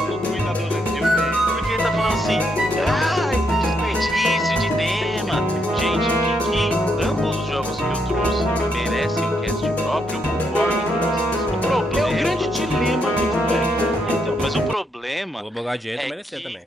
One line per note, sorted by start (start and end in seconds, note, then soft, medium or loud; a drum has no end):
0.00 0.33 G#1 medium
0.08 0.21 F#3 medium
0.08 0.21 F#4 medium
0.08 0.21 G#4 medium
0.08 high conga soft
0.23 0.36 F#3 medium
0.23 0.36 F#4 medium
0.23 0.36 G#4 medium
0.23 cowbell medium
0.23 high conga loud
0.23 low timbale medium
0.23 low agogo medium
0.23 maracas medium
0.38 0.82 G#2 loud
0.38 0.65 D#3 medium
0.38 0.65 D#4 medium
0.38 0.65 D#5 medium
0.38 cowbell medium
0.38 high conga soft
0.38 low conga medium
0.38 low agogo loud
0.38 claves medium
0.38 maracas soft
0.55 cowbell loud
0.55 high conga soft
0.55 maracas medium
0.70 0.96 F#3 medium
0.70 0.96 F#4 medium
0.70 0.96 G#4 medium
0.70 cowbell medium
0.70 high conga soft
0.70 low agogo medium
0.70 maracas medium
0.85 1.57 C#2 medium
0.85 cowbell medium
0.85 high conga medium
0.85 low timbale medium
0.85 low agogo loud
0.85 claves medium
0.85 maracas medium
1.00 1.14 E3 medium
1.00 1.14 E4 medium
1.00 1.14 E5 medium
1.00 1.19 F#6 loud
1.00 cowbell medium
1.00 high conga medium
1.00 maracas soft
1.16 1.41 E3 medium
1.16 1.42 E4 medium
1.16 1.42 E5 medium
1.16 1.32 E6 loud
1.16 cowbell loud
1.16 high conga soft
1.16 low agogo medium
1.16 maracas medium
1.32 1.50 D#6 loud
1.32 high conga soft
1.32 low agogo loud
1.32 claves medium
1.32 maracas medium
1.47 1.73 G#3 medium
1.47 1.73 G#4 medium
1.47 1.73 B4 medium
1.47 1.63 C#6 loud
1.47 cowbell medium
1.47 high conga medium
1.47 low timbale medium
1.47 low agogo medium
1.47 maracas medium
1.62 2.05 G#1 medium
1.62 1.81 C6 loud
1.62 cowbell medium
1.62 high conga soft
1.62 maracas soft
1.78 1.91 E3 medium
1.78 1.91 E4 medium
1.78 1.92 E5 medium
1.78 1.94 B5 medium
1.78 cowbell loud
1.78 high conga soft
1.78 low agogo loud
1.78 claves medium
1.78 maracas medium
1.93 2.19 E3 medium
1.93 2.19 E4 medium
1.93 2.19 E5 loud
1.93 2.13 C#6 loud
1.93 high conga soft
2.09 2.81 G#1 medium
2.09 2.26 A#5 loud
2.09 cowbell medium
2.09 high conga medium
2.09 low timbale medium
2.09 low agogo medium
2.09 maracas medium
2.24 2.49 D#3 medium
2.24 2.49 D#4 medium
2.24 2.50 D#5 medium
2.24 2.44 F#5 loud
2.24 cowbell medium
2.24 high conga medium
2.24 maracas soft
2.40 2.57 G#5 loud
2.40 cowbell loud
2.40 high conga soft
2.40 low agogo loud
2.40 claves medium
2.40 maracas medium
2.56 2.68 F#3 medium
2.56 2.69 F#4 medium
2.56 2.69 G#4 medium
2.56 2.66 B5 loud
2.56 high conga soft
2.56 maracas medium
2.71 2.84 F#3 medium
2.71 2.84 F#4 medium
2.71 2.84 G#4 medium
2.71 cowbell medium
2.71 high conga loud
2.71 low timbale medium
2.71 low agogo medium
2.71 maracas medium
2.86 3.29 G#2 medium
2.86 3.12 D#3 loud
2.86 3.12 D#4 medium
2.86 3.12 D#5 medium
2.86 cowbell medium
2.86 high conga soft
2.86 low conga medium
2.86 low agogo loud
2.86 claves medium
2.86 maracas soft
3.01 cowbell loud
3.01 high conga soft
3.01 maracas medium
3.17 3.42 F#3 medium
3.17 3.42 F#4 medium
3.17 3.43 G#4 medium
3.17 cowbell medium
3.17 high conga soft
3.17 low agogo medium
3.32 4.04 C#2 loud
3.32 cowbell medium
3.32 high conga medium
3.32 low timbale medium
3.32 low agogo loud
3.32 claves medium
3.32 maracas medium
3.48 3.61 E3 medium
3.48 3.61 E4 medium
3.48 3.61 E5 medium
3.48 3.65 A#5 loud
3.48 cowbell medium
3.48 high conga medium
3.48 maracas soft
3.63 3.89 E3 medium
3.63 3.89 E4 medium
3.63 3.89 E5 medium
3.63 3.78 G#5 medium
3.63 cowbell loud
3.63 high conga soft
3.63 high timbale medium
3.63 low agogo medium
3.63 maracas medium
3.79 3.98 A#5 medium
3.79 high conga soft
3.79 high timbale medium
3.79 low agogo loud
3.79 claves medium
3.94 4.19 G#3 medium
3.94 4.19 G#4 medium
3.94 4.20 B4 medium
3.94 4.10 B5 loud
3.94 cowbell medium
3.94 high conga loud
3.94 low agogo medium
3.94 maracas medium
4.08 4.52 E2 medium
4.08 4.75 B5 loud
4.08 cowbell medium
4.08 high conga soft
4.08 maracas soft
4.25 4.38 E3 medium
4.25 4.38 E4 medium
4.25 4.38 E5 medium
4.25 cowbell loud
4.25 high conga soft
4.25 low agogo loud
4.25 claves medium
4.25 maracas medium
4.40 4.65 E3 medium
4.40 4.66 E4 medium
4.40 4.66 E5 medium
4.40 high conga soft
4.55 5.27 G#1 loud
4.55 cowbell medium
4.55 high conga medium
4.55 low timbale medium
4.55 low agogo medium
4.55 maracas medium
4.69 4.83 D#3 medium
4.69 4.83 D#4 medium
4.69 4.83 D#5 medium
4.69 cowbell medium
4.69 high conga medium
4.69 low timbale medium
4.69 maracas soft
4.86 high conga soft
4.86 low agogo loud
4.86 claves medium
4.86 maracas medium
5.01 5.27 F#3 medium
5.01 5.27 F#4 medium
5.01 5.27 G#4 medium
5.01 high conga soft
5.16 5.26 B2 medium
5.16 5.25 D#3 medium
5.16 high conga medium
5.16 low timbale medium
5.16 low agogo medium
5.16 maracas medium
5.31 5.75 G#2 medium
5.31 5.57 D#3 medium
5.31 5.62 D#3 medium
5.31 5.62 F#3 loud
5.31 5.58 D#4 medium
5.31 5.57 D#5 medium
5.31 high conga soft
5.31 low conga medium
5.31 low agogo loud
5.31 claves medium
5.31 maracas soft
5.47 high conga soft
5.47 low conga medium
5.47 maracas medium
5.62 5.88 F#3 medium
5.62 5.89 F#4 medium
5.62 5.89 G#4 medium
5.62 high conga soft
5.62 low agogo medium
5.62 maracas medium
5.67 5.96 E3 medium
5.67 5.96 G#3 loud
5.77 6.49 C#2 medium
5.77 high conga medium
5.77 low timbale medium
5.77 low agogo loud
5.77 claves medium
5.77 maracas medium
5.93 6.06 E3 medium
5.93 6.38 A#3 loud
5.93 6.06 E4 medium
5.93 6.06 E5 medium
5.93 high conga medium
5.93 maracas soft
5.97 6.39 E3 loud
6.08 6.35 E3 medium
6.08 6.35 E4 medium
6.08 6.35 E5 medium
6.08 high conga soft
6.08 low agogo medium
6.08 maracas medium
6.25 high conga soft
6.25 low agogo loud
6.25 claves medium
6.40 6.65 G#3 medium
6.40 6.65 G#4 medium
6.40 6.65 B4 medium
6.40 high conga loud
6.40 low timbale medium
6.40 low agogo medium
6.40 maracas medium
6.44 6.73 E3 medium
6.44 6.73 G#3 loud
6.55 6.98 G#1 loud
6.55 high conga soft
6.55 maracas soft
6.71 6.88 C#3 medium
6.71 6.83 E3 medium
6.71 6.88 F#3 loud
6.71 6.84 E4 medium
6.71 6.84 E5 loud
6.71 high conga soft
6.71 low agogo loud
6.71 claves medium
6.71 maracas medium
6.87 7.19 C#3 medium
6.87 7.12 G#3 medium
6.87 7.12 G#4 medium
6.87 7.12 B4 medium
6.87 high conga soft
6.87 maracas medium
6.91 7.19 E3 medium
7.01 7.73 G#1 medium
7.01 high conga medium
7.01 low timbale medium
7.01 low agogo medium
7.01 maracas medium
7.17 7.43 D#3 medium
7.17 7.43 D#4 medium
7.17 7.43 D#5 loud
7.17 high conga medium
7.17 maracas soft
7.32 high conga soft
7.32 low agogo loud
7.32 claves medium
7.32 maracas medium
7.48 7.73 F#3 medium
7.48 7.73 F#4 medium
7.48 7.74 G#4 medium
7.48 high conga soft
7.63 7.72 B2 medium
7.63 7.72 D#3 medium
7.63 high conga loud
7.63 low timbale medium
7.63 low agogo medium
7.63 maracas medium
7.78 8.21 B1 medium
7.78 8.04 D#3 medium
7.78 8.08 D#3 medium
7.78 8.08 F#3 loud
7.78 8.04 D#4 medium
7.78 8.04 D#5 medium
7.78 high conga soft
7.78 low conga medium
7.78 low agogo loud
7.78 claves medium
7.78 maracas soft
7.94 high conga soft
7.94 maracas medium
8.09 8.40 E3 medium
8.09 8.35 F#3 medium
8.09 8.35 F#4 medium
8.09 8.35 G#4 medium
8.09 high conga soft
8.09 low agogo medium
8.14 8.40 G#3 loud
8.24 8.96 C#2 loud
8.24 high conga medium
8.24 low timbale medium
8.24 low agogo loud
8.24 claves medium
8.24 maracas medium
8.39 8.52 E3 medium
8.39 8.53 E4 medium
8.39 8.53 E5 medium
8.39 high conga medium
8.39 maracas soft
8.44 8.57 F#3 medium
8.44 8.58 A#3 loud
8.56 8.81 E3 medium
8.56 8.64 E3 medium
8.56 8.65 G#3 loud
8.56 8.81 E4 medium
8.56 8.81 E5 medium
8.56 low agogo medium
8.56 maracas medium
8.71 9.60 E3 medium
8.71 9.61 G#3 loud
8.71 high conga soft
8.71 low agogo loud
8.71 claves medium
8.71 maracas medium
8.86 9.11 G#3 medium
8.86 9.11 G#4 medium
8.86 9.12 B4 medium
8.86 high conga loud
8.86 low timbale medium
8.86 low agogo medium
8.86 maracas medium
9.01 9.44 G#1 medium
9.01 high conga soft
9.01 maracas soft
9.16 9.29 E3 medium
9.16 9.29 E4 medium
9.16 9.29 E5 medium
9.16 high conga soft
9.16 low agogo loud
9.16 claves medium
9.16 maracas medium
9.32 9.57 G#3 medium
9.32 9.57 G#4 medium
9.32 9.57 B4 medium
9.32 high conga soft
9.47 10.19 G#1 medium
9.47 high conga medium
9.47 low timbale medium
9.47 low agogo medium
9.47 maracas medium
9.62 9.88 D#3 medium
9.62 9.88 D#4 medium
9.62 9.88 D#5 medium
9.62 high conga medium
9.62 maracas soft
9.77 cowbell loud
9.77 high conga soft
9.77 low agogo loud
9.77 claves medium
9.77 maracas medium
9.93 10.19 F#3 medium
9.93 10.19 F#4 medium
9.93 10.19 G#4 medium
9.93 high conga soft
10.09 10.25 B2 medium
10.09 10.25 D#3 medium
10.09 cowbell medium
10.09 high conga loud
10.09 low timbale medium
10.09 low agogo medium
10.09 maracas medium
10.24 10.67 D#2 medium
10.24 10.50 D#3 medium
10.24 10.57 D#3 medium
10.24 10.56 F#3 loud
10.24 10.50 D#4 medium
10.24 10.50 D#5 medium
10.24 cowbell medium
10.24 high conga soft
10.24 low conga medium
10.24 low agogo loud
10.24 claves medium
10.24 maracas soft
10.40 cowbell loud
10.40 high conga soft
10.40 low conga medium
10.40 maracas medium
10.54 10.84 E3 medium
10.54 10.80 F#3 medium
10.54 10.84 G#3 loud
10.54 10.80 F#4 medium
10.54 10.80 G#4 medium
10.54 cowbell medium
10.54 high conga soft
10.54 low agogo medium
10.54 maracas medium
10.69 11.41 C#2 medium
10.69 cowbell medium
10.69 high conga medium
10.69 low timbale medium
10.69 low agogo loud
10.69 claves medium
10.69 maracas medium
10.86 10.98 E3 medium
10.86 11.33 E3 loud
10.86 11.33 A#3 loud
10.86 10.99 E4 medium
10.86 10.99 E5 medium
10.86 cowbell medium
10.86 high conga medium
10.86 maracas soft
11.01 11.27 E3 medium
11.01 11.27 E4 medium
11.01 11.27 E5 medium
11.01 cowbell loud
11.01 high conga soft
11.01 low agogo medium
11.01 maracas medium
11.17 high conga soft
11.17 low agogo loud
11.17 claves medium
11.17 maracas medium
11.32 11.49 E3 medium
11.32 11.58 G#3 medium
11.32 11.49 G#3 loud
11.32 11.58 G#4 medium
11.32 11.58 B4 medium
11.32 cowbell medium
11.32 high conga loud
11.32 low timbale medium
11.32 low agogo medium
11.32 maracas medium
11.47 11.90 G#1 medium
11.47 11.79 D#3 medium
11.47 11.79 F#3 loud
11.47 cowbell medium
11.47 high conga soft
11.47 maracas soft
11.62 11.76 E3 medium
11.62 11.76 E4 medium
11.62 11.76 E5 medium
11.62 cowbell loud
11.62 high conga soft
11.62 low agogo loud
11.62 claves medium
11.62 maracas medium
11.78 12.10 C#3 medium
11.78 12.10 E3 medium
11.78 12.04 G#3 medium
11.78 12.04 G#4 medium
11.78 12.04 B4 medium
11.78 high conga soft
11.93 12.65 G#1 medium
11.93 cowbell medium
11.93 high conga medium
11.93 low timbale medium
11.93 low agogo medium
11.93 maracas medium
12.09 12.35 D#3 medium
12.09 12.35 D#4 medium
12.09 12.35 D#5 loud
12.09 cowbell medium
12.09 high conga medium
12.09 maracas soft
12.24 cowbell loud
12.24 high conga soft
12.24 low agogo loud
12.24 claves medium
12.24 maracas medium
12.40 12.65 F#3 medium
12.40 12.65 F#4 medium
12.40 12.66 G#4 medium
12.40 high conga soft
12.55 12.64 B2 medium
12.55 12.64 D#3 medium
12.55 cowbell medium
12.55 high conga loud
12.55 low timbale medium
12.55 low agogo medium
12.55 maracas medium
12.70 13.14 D#2 loud
12.70 12.96 D#3 medium
12.70 13.00 D#3 medium
12.70 13.00 F#3 medium
12.70 12.96 D#4 loud
12.70 12.97 D#5 medium
12.70 cowbell medium
12.70 high conga soft
12.70 low conga medium
12.70 low agogo loud
12.70 claves medium
12.70 maracas soft
12.86 cowbell loud
12.86 high conga soft
12.86 low conga medium
12.86 maracas medium
13.01 13.31 E3 medium
13.01 13.27 F#3 medium
13.01 13.31 G#3 loud
13.01 13.27 F#4 medium
13.01 13.28 G#4 medium
13.01 cowbell medium
13.01 high conga soft
13.01 low agogo medium
13.01 maracas medium
13.16 13.88 C#2 medium
13.16 cowbell medium
13.16 high conga medium
13.16 low timbale loud
13.16 low agogo loud
13.16 claves medium
13.16 maracas medium
13.33 13.46 E3 loud
13.33 13.95 E3 medium
13.33 13.94 A#3 loud
13.33 13.46 E4 medium
13.33 13.46 E5 medium
13.33 cowbell medium
13.33 high conga medium
13.33 maracas soft
13.48 13.74 E3 medium
13.48 13.74 E4 medium
13.48 13.74 E5 medium
13.48 cowbell loud
13.48 high conga soft
13.48 low agogo medium
13.48 maracas medium
13.62 high conga soft
13.62 low agogo loud
13.62 claves medium
13.62 maracas medium
13.78 14.04 G#3 medium
13.78 14.05 G#4 medium
13.78 14.05 B4 medium
13.78 cowbell medium
13.78 high conga loud
13.78 high timbale loud
13.78 low agogo medium
13.78 maracas medium
13.94 14.37 G#1 medium
13.94 14.26 E3 medium
13.94 14.26 G#3 loud
13.94 cowbell medium
13.94 high conga soft
13.94 high timbale loud
13.94 maracas soft
14.08 14.23 E3 medium
14.08 14.23 E4 medium
14.08 14.23 E5 medium
14.08 cowbell loud
14.08 high conga medium
14.08 low timbale loud
14.08 low agogo loud
14.08 claves medium
14.08 maracas medium
14.26 14.51 G#3 medium
14.26 14.51 G#4 medium
14.26 14.51 B4 medium
14.39 14.73 G#1 medium
14.39 cowbell medium
14.39 low conga medium
14.39 low timbale medium
14.39 low agogo loud
14.39 maracas medium
14.55 14.69 D#3 medium
14.55 14.69 D#4 medium
14.55 14.69 D#5 medium
14.55 cowbell medium
14.55 low conga loud
14.55 low timbale loud
14.55 maracas soft
14.70 low agogo loud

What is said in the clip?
você é um comentador antes de ouvir. Porque ele tá falando assim, ai, desperdício de tema. Gente, que, que ambos os jogos que eu trouxe merecem um cast próprio, eu concordo com vocês. O É problema... o grande dilema do Tupac, né? É, então, mas o problema O Globo Gladiator é merecer que, também.